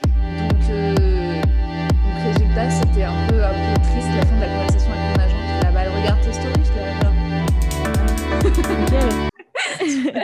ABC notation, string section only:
X:1
M:4/4
L:1/8
Q:"Swing 16ths" 1/4=129
K:Em
V:1 name="String section"
[E,,E,DG]8- | [E,,E,DG]8- | [E,,E,DG]8- | [E,,E,DG]8 |
[D,,D,EF]8 |]